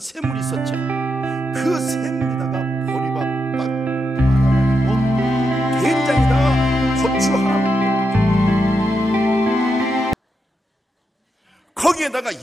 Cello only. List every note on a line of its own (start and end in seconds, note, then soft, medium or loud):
4.20 4.88 G3 medium
4.86 5.19 A3 medium
5.19 5.54 B3 medium
5.53 5.86 C4 medium
5.84 6.19 D4 medium
6.17 7.17 C4 medium
7.16 7.90 G3 medium
8.15 8.82 G3 medium
8.80 9.46 A3 medium
9.48 9.82 B3 medium
9.81 10.13 C4 medium